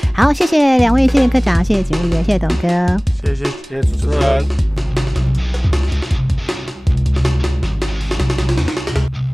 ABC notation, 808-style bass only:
X:1
M:4/4
L:1/8
Q:"Swing 16ths" 1/4=158
K:Db
V:1 name="808-style bass" clef=bass
z4 B,,, B,,,3 | F,,,3 A,,,2 D,, z B,,, | z4 D,, D,,3 | A,,,3 _C,,3 D,, D,, |
z4 D,, D,,3 | A,,,3 _C,,2 _F,, z D,, |]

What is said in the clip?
好，谢谢两位，谢谢科长，谢谢警务员，谢谢。董哥，谢谢谢谢主持人。